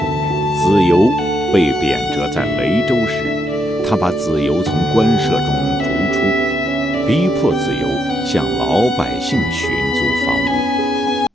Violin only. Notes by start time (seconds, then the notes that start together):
0.00 A5
1.18 F#5
2.37 E5
3.51 D5
4.65 F#5
5.80 E5
6.94 D5
7.52 G5
8.09 F#5
9.32 B5
10.46 G#5